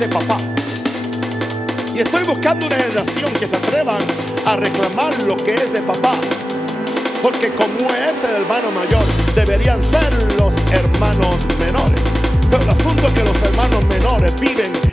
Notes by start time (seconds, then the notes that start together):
Already playing: A2 B3 E4 G4 A6
0.02 A4, closed hi-hat
0.11 snare
0.20 snare, closed hi-hat
0.30 snare
0.39 closed hi-hat
0.57 snare, closed hi-hat
0.67 snare
0.76 closed hi-hat
0.85 snare, closed hi-hat
0.94 snare
1.04 closed hi-hat
1.13 closed hi-hat
1.23 snare
1.31 closed hi-hat
1.41 snare
1.50 closed hi-hat
1.69 snare, closed hi-hat
1.78 snare
1.87 closed hi-hat
2.06 snare, closed hi-hat
2.15 snare
2.24 closed hi-hat
2.43 closed hi-hat
2.61 open hi-hat
2.71 snare
2.79 snare, closed hi-hat
2.89 snare
2.98 A1 C4 G4 A4 B4, kick, closed hi-hat, riser
3.08 snare
3.16 snare, closed hi-hat
3.26 snare
3.35 snare, closed hi-hat
3.45 kick
3.53 A1, snare, closed hi-hat
3.63 snare, closed hi-hat
3.68 snare, closed hi-hat
3.72 kick, closed hi-hat
3.90 A1, open hi-hat
4.00 snare
4.09 snare, closed hi-hat
4.19 snare
4.27 closed hi-hat
4.37 snare
4.46 A1, kick, closed hi-hat
4.65 snare, closed hi-hat
4.74 snare
4.83 snare, closed hi-hat
4.93 kick
5.01 A1, closed hi-hat
5.11 snare
5.20 closed hi-hat
5.30 kick
5.38 E1, closed hi-hat
5.48 closed hi-hat
5.57 snare, closed hi-hat
5.67 kick
5.76 closed hi-hat
5.94 A1, kick, closed hi-hat
6.04 snare
6.13 snare, closed hi-hat
6.22 snare
6.31 snare, closed hi-hat
6.41 kick
6.50 A1, closed hi-hat
6.68 A1, kick, closed hi-hat
6.87 open hi-hat
6.97 snare
7.05 snare, closed hi-hat
7.15 snare
7.24 closed hi-hat
7.34 snare
7.42 A1, kick, closed hi-hat
7.61 snare, closed hi-hat
7.71 kick
7.79 closed hi-hat
7.89 snare, closed hi-hat
7.98 A1, kick
8.08 closed hi-hat
8.91 A1 C4 G4 A4 B4, kick, closed hi-hat, crash
9.00 snare
9.09 snare, closed hi-hat
9.19 snare
9.28 snare, closed hi-hat
9.37 kick
9.46 A1, closed hi-hat
9.65 kick, closed hi-hat
9.83 A1, open hi-hat
9.93 snare
10.02 snare, closed hi-hat
10.11 snare
10.20 closed hi-hat
10.30 snare
10.39 A1, kick, closed hi-hat
10.57 snare, closed hi-hat
10.67 snare
10.76 snare, closed hi-hat
10.85 kick
10.94 A1, snare, closed hi-hat
11.04 snare
11.13 closed hi-hat
11.22 snare, closed hi-hat
11.31 E1, snare
11.41 closed hi-hat
11.50 snare, closed hi-hat
11.59 snare
11.68 closed hi-hat
11.78 snare
11.87 A1, kick, closed hi-hat
11.97 snare
12.05 snare, closed hi-hat
12.15 snare
12.24 snare, closed hi-hat
12.34 kick
12.42 A1, kick, closed hi-hat
12.52 snare
12.61 A1, snare, closed hi-hat
12.71 kick, closed hi-hat
12.79 snare, closed hi-hat
12.89 snare, closed hi-hat
12.98 snare, closed hi-hat
13.08 snare
13.16 snare, closed hi-hat
13.26 snare, closed hi-hat
13.35 A1, snare, closed hi-hat
13.45 snare, closed hi-hat
13.54 snare, closed hi-hat
13.63 snare
13.72 snare, closed hi-hat
13.82 kick
13.91 A1, snare, closed hi-hat
14.00 snare
14.09 closed hi-hat
14.19 kick
14.28 closed hi-hat
14.37 closed hi-hat
14.46 snare, closed hi-hat
14.56 snare
14.65 closed hi-hat
14.74 snare
14.83 A1 B3 E4 G4, kick, closed hi-hat